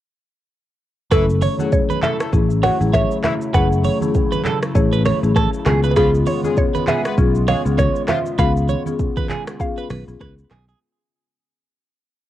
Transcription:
1.12 fingered electric bass F#1, analog synth pad C#3 F#3 A3 E4, horn section E3 E4, marimba A3 C#4 E4 A4, synth pluck A4, clean electric guitar B4, finger snap, kick, cross-stick, shaker
1.30 shaker
1.41 clean electric guitar C#5, synth pluck C#5, open hi-hat, high conga, shaker
1.59 horn section F#3 F#4, marimba A3 C#4 E4 G#4, high conga, shaker
1.72 synth pluck C#5, kick, low conga, shaker
1.90 clean electric guitar B4, high conga, shaker
2.02 horn section A3 A4, clean electric guitar A4, synth pluck E5, clap, high conga, low conga, shaker
2.20 horn section A3 A4, finger snap, cross-stick, shaker
2.33 fingered electric bass A1, marimba A3 C#4 E4 G#4, kick, shaker
2.50 shaker
2.63 horn section F#3 F#4, clean electric guitar C#5, synth pluck F#5, finger snap, cross-stick, open hi-hat, high conga
2.80 fingered electric bass A1, marimba A3 C#4 E4 G#4, shaker
2.93 clean electric guitar C#5, synth pluck E5, finger snap, kick, cross-stick, high conga, shaker
3.11 shaker
3.24 horn section E3 E4, synth pluck E5, finger snap, cross-stick, clap, high conga, low conga, shaker
3.41 shaker
3.54 fingered electric bass F#1, marimba A3 C#4 E4 G#4, clean electric guitar B4, synth pluck F#5, finger snap, kick, cross-stick, shaker
3.72 shaker
3.84 clean electric guitar C#5, open hi-hat, high conga, shaker
4.01 marimba A3 C#4 E4 G#4, high conga, shaker
4.15 kick, low conga, shaker
4.32 clean electric guitar B4, high conga, shaker
4.45 clean electric guitar A4, clap, high conga, low conga, shaker
4.63 finger snap, cross-stick, shaker
4.75 fingered electric bass A1, marimba A3 C#4 E4 G#4, synth pluck C#5, kick, shaker
4.93 clean electric guitar B4, shaker
5.05 clean electric guitar C#5, finger snap, cross-stick, open hi-hat, high conga
5.23 fingered electric bass A1, marimba A3 C#4 E4 G#4, shaker
5.35 clean electric guitar A4, finger snap, kick, cross-stick, high conga, shaker
5.53 shaker
5.66 fingered electric bass C#2, analog synth pad G#3 B3 F4, marimba B3 C#4 F4 G#4, clean electric guitar G#4, finger snap, cross-stick, clap, high conga, low conga, shaker
5.83 clean electric guitar B4, shaker
5.91 synth pluck B4
5.96 horn section F3 F4, marimba B3 C#4 F4 G#4, synth pluck G#4, clean electric guitar B4, finger snap, kick, cross-stick, shaker
6.14 shaker
6.26 clean electric guitar C#5, synth pluck C#5, open hi-hat, high conga, shaker
6.43 horn section G#3 G#4, marimba B3 C#4 F4 G#4, high conga, shaker
6.57 synth pluck C#5, kick, low conga, shaker
6.75 clean electric guitar B4, high conga, shaker
6.87 horn section B3 B4, clean electric guitar G#4, synth pluck E5, clap, high conga, low conga, shaker
7.05 horn section B3 B4, finger snap, cross-stick, shaker
7.17 fingered electric bass B1, marimba B3 C#4 F4 G#4, kick, shaker
7.35 shaker
7.48 horn section G#3 G#4, clean electric guitar C#5, synth pluck F5, finger snap, cross-stick, open hi-hat, high conga
7.65 fingered electric bass C#2, marimba B3 C#4 F4 G#4, shaker
7.78 clean electric guitar C#5, synth pluck C#5, finger snap, kick, cross-stick, high conga, shaker
7.96 shaker
8.08 horn section F3 F4, synth pluck E5, finger snap, cross-stick, clap, high conga, low conga, shaker
8.26 shaker
8.38 fingered electric bass C#2, marimba B3 C#4 F4 G#4, clean electric guitar B4, synth pluck F5, finger snap, kick, cross-stick, shaker
8.57 shaker
8.69 clean electric guitar C#5, high conga, shaker
8.86 marimba B3 C#4 F4 G#4, high conga, shaker
8.99 kick, low conga, shaker
9.17 clean electric guitar B4, kick, high conga, shaker
9.30 clean electric guitar G#4, clap, high conga, low conga, shaker
9.47 finger snap, cross-stick, shaker
9.60 marimba B3 C#4 F4 G#4, synth pluck F5, kick, shaker
9.77 clean electric guitar B4, shaker
9.90 fingered electric bass B1, clean electric guitar B4, finger snap, cross-stick, open hi-hat, high conga, shaker
10.08 fingered electric bass B1, marimba B3 C#4 F4 G#4, shaker
10.20 fingered electric bass C#2, clean electric guitar B4, finger snap, kick, cross-stick, high conga, shaker
10.38 shaker
10.51 fingered electric bass B1, clean electric guitar G#4, finger snap, cross-stick, clap, high conga, low conga, shaker
10.68 clean electric guitar G#4, shaker

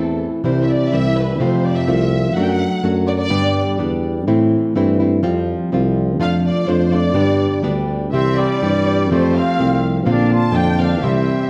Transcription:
Already playing: tuba E2, nylon-string guitar E3 A3 C4 E4, violin section A4
0.44 tuba C2, nylon-string guitar C3 E3 G3 C4 E4, violin section C5
0.63 violin section E5
0.70 violin section D5
0.92 tuba C2, nylon-string guitar E3 G3 C4 E4, violin section E5
1.19 violin section B4
1.40 nylon-string guitar F2 C3 F3 A3 C4 F4, tuba F2, violin section C5
1.66 violin section D5
1.77 violin section E5
1.87 tuba C2, nylon-string guitar F3 A3 C4 F4
2.35 tuba F#2, nylon-string guitar F#3 A3 D4 F#4, violin section F#5
2.42 violin section G5
2.49 violin section F#5
2.83 tuba F#2, nylon-string guitar F#3 A3 D4 F#4
3.07 violin section D5
3.18 violin section D5
3.30 nylon-string guitar G2 D3 G3 B3 D4 G4, tuba G2
3.78 tuba E2, nylon-string guitar G3 B3 D4 G4
4.27 nylon-string guitar A2 E3 A3 C4 E4, tuba A2
4.75 tuba G2, nylon-string guitar E3 A3 C4 E4
5.00 nylon-string guitar A3 C4 E4
5.23 tuba F2, nylon-string guitar F3 G3 C4 F4
5.72 tuba C2, nylon-string guitar F3 G3 C4 F4
6.20 tuba F2, nylon-string guitar F3 A3 D4 F4, violin section F5
6.46 violin section D5
6.67 tuba F2, nylon-string guitar F3 A3 D4 F4, violin section C5
6.92 nylon-string guitar A3 D4 F4, violin section D5
7.14 nylon-string guitar G2 D3 G3 B3 D4 G4, tuba G2
7.63 tuba D2, nylon-string guitar G3 B3 D4 G4
8.13 tuba C2, nylon-string guitar C3 E3 G3 C4 G4, trumpet C4, violin section E5
8.37 trumpet G3, violin section D5
8.62 tuba G2, nylon-string guitar E3 G3 C4 G4
9.10 tuba F2, nylon-string guitar F3 A3 C4 G4, trumpet A3, violin section C5
9.36 trumpet C4, violin section F5
9.58 tuba C2, nylon-string guitar F3 A3 C4 G4
10.05 tuba A#1, nylon-string guitar A#2 D3 A#3 C4 F4, violin section F5
10.11 trumpet D4
10.33 trumpet F4, violin section A5
10.52 tuba F2, nylon-string guitar D3 A#3 C4 F4, trumpet D4, violin section G5
10.79 nylon-string guitar A#3 C4 F4, trumpet D4, violin section F5
11.02 tuba C2, nylon-string guitar C3 E3 G3 C4 E4, trumpet C4, violin section E5

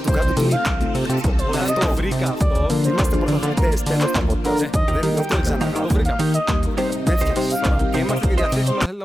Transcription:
Already playing: string machine C4 D#4 G4
0.07 analog synth bass C2, string machine C3 A4, analog synth lead C5, kick, closed hi-hat, shaker
0.22 analog synth bass C2, closed hi-hat, shaker
0.37 analog synth bass C3, synth stab A3 C4 D#4 F4 A4, open hi-hat, shaker
0.51 analog synth lead F5, closed hi-hat, shaker
0.66 analog synth bass C2, kick, clap, closed hi-hat, shaker
0.80 synth stab A3 C4 D#4 F4 A4, closed hi-hat, shaker
0.95 analog synth bass C3, open hi-hat, shaker
1.09 analog synth bass C3, closed hi-hat, shaker
1.24 analog synth bass C2, kick, closed hi-hat, shaker
1.39 analog synth lead C5, closed hi-hat, shaker
1.53 analog synth bass C3, open hi-hat, shaker
1.68 analog synth lead D#5, closed hi-hat, shaker
1.82 analog synth bass C2, synth stab A3 C4 D#4 F4 A4, kick, clap, closed hi-hat, shaker
1.97 closed hi-hat, shaker
2.11 analog synth bass C3, open hi-hat, shaker
2.26 closed hi-hat, shaker
2.41 analog synth bass D2, string machine A#3 D4 F4, analog synth lead D5, kick, closed hi-hat, shaker
2.55 analog synth bass D2, closed hi-hat, shaker
2.69 analog synth bass D3, synth stab F3 A#3 D4 F4 A#4, open hi-hat, shaker
2.84 analog synth lead C5, closed hi-hat, shaker
2.99 analog synth bass D2, kick, clap, closed hi-hat, shaker
3.13 synth stab F3 A#3 D4 F4 G#4, closed hi-hat, shaker
3.28 analog synth bass D3, open hi-hat, shaker
3.43 analog synth bass D3, closed hi-hat, shaker
3.57 analog synth bass D2, analog synth lead A#4, kick, closed hi-hat, shaker
3.72 closed hi-hat, shaker
3.86 analog synth bass D3, open hi-hat, shaker
4.01 analog synth lead C5, clap, closed hi-hat, shaker
4.15 analog synth bass D2, synth stab F3 A#3 D4 F4 A#4, kick, clap, closed hi-hat, shaker
4.30 closed hi-hat, shaker
4.45 analog synth bass D3, analog synth lead A#4, open hi-hat, shaker
4.59 closed hi-hat, shaker
4.74 analog synth bass D#2, string machine A#3 D#4 G4, analog synth lead D#5, muted clean electric guitar stroke, kick, closed hi-hat, shaker
4.88 analog synth bass D#2, clean electric guitar A#3 D#4 G4, closed hi-hat, shaker
5.03 analog synth bass D#3, synth stab G3 A#3 D#4 G4 A#4, clean electric guitar A#3 D#4 G4, open hi-hat, shaker
5.17 analog synth lead G5, muted clean electric guitar stroke, closed hi-hat, shaker
5.32 analog synth bass D#2, kick, clap, closed hi-hat, shaker
5.46 synth stab G3 A#3 D#4 G4 C5, muted clean electric guitar stroke, closed hi-hat, shaker
5.61 analog synth bass D#3, clean electric guitar A#3 D#4 G4, open hi-hat, shaker
5.76 analog synth bass D#3, muted clean electric guitar stroke, closed hi-hat, shaker
5.90 analog synth bass D#2, muted clean electric guitar stroke, kick, closed hi-hat, shaker
6.05 analog synth lead F5, muted clean electric guitar stroke, closed hi-hat, shaker
6.19 analog synth bass D#3, clean electric guitar A#3 D#4 G4, open hi-hat, shaker
6.34 analog synth lead D#5, muted clean electric guitar stroke, closed hi-hat, shaker
6.48 analog synth bass D#2, synth stab G3 A#3 D#4 G4 A#4, muted clean electric guitar stroke, kick, clap, closed hi-hat, shaker
6.63 muted clean electric guitar stroke, closed hi-hat, shaker
6.77 analog synth bass C3, synth stab G3 C4 D#4 G4 C5, string machine C4 G4, clean electric guitar D#4 G4 C5, open hi-hat, shaker
6.92 muted clean electric guitar stroke, closed hi-hat, shaker
7.07 analog synth lead D#5, muted clean electric guitar stroke, kick, closed hi-hat, shaker
7.21 analog synth bass C2, clean electric guitar D#4 G4 C5, closed hi-hat, shaker
7.36 analog synth bass C3, synth stab G3 C4 D#4 G4 C5, clean electric guitar D#4 G4 C5, open hi-hat, shaker
7.50 analog synth lead F5, muted clean electric guitar stroke, closed hi-hat, shaker
7.65 analog synth bass C2, kick, clap, closed hi-hat, shaker
7.79 synth stab G3 C4 D#4 G4 A#4, muted clean electric guitar stroke, closed hi-hat, shaker
7.94 analog synth bass C3, clean electric guitar D#4 G4 C5, open hi-hat, shaker
8.09 analog synth bass C3, muted clean electric guitar stroke, closed hi-hat, shaker
8.23 analog synth bass C2, muted clean electric guitar stroke, kick, closed hi-hat, shaker
8.38 clean electric guitar D#4 G4 C5, analog synth lead D#5, closed hi-hat, shaker
8.52 analog synth bass C3, open hi-hat, shaker
8.66 analog synth lead C5, muted clean electric guitar stroke, closed hi-hat, shaker
8.81 analog synth bass C2, synth stab G3 C4 D#4 G4 D#5, muted clean electric guitar stroke, kick, clap, closed hi-hat, shaker

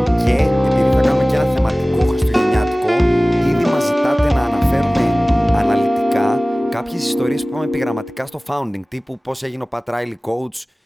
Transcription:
Already playing: vibraphone B3 D#4 F4 A#4
0.06 fretless electric bass A#1, tenor saxophone A#3, kick, ride
0.27 kick, snare
0.38 fretless electric bass C2, tenor saxophone C4, vibraphone D4 D#4 G4 A#4, kick, ride
0.71 ride
0.92 kick, ride
1.04 snare, hi-hat pedal, ride
1.37 ride
1.58 fretless electric bass A#1, kick
1.68 fretless electric bass F1, vibraphone C4 D#4 F#4 A4, ride
2.01 kick, ride
2.22 kick, ride
2.34 tenor saxophone F#4, snare, hi-hat pedal, ride
2.54 kick
2.67 ride
2.88 tenor saxophone F4, ride
2.98 fretless electric bass A#1, vibraphone C4 C#4 F4 G4, kick, ride
3.06 vibraphone D4
3.32 ride
3.54 tenor saxophone F4, snare
3.65 tenor saxophone D4, snare, hi-hat pedal, ride
3.97 ride
4.18 tenor saxophone D4, kick
4.28 tenor saxophone A#3, vibraphone C4 D4 F4 A#4, kick, ride
4.62 fretless electric bass G1, kick, ride
4.83 ride
4.95 fretless electric bass A#1, snare, hi-hat pedal, ride
5.28 fretless electric bass A1, kick, ride
5.49 kick
5.59 vibraphone C4 D4 F4 G4
6.89 vibraphone C4 D4 F4 A#4

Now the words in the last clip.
Και επειδή θα κάνουμε και ένα θεματικό χριστουγεννιάτικο, ήδη μας ζητάτε να αναφέρουμε αναλυτικά κάποιες ιστορίες που πάμε επιγραμματικά στο founding, τύπου πώς έγινε ο Pat Riley coach,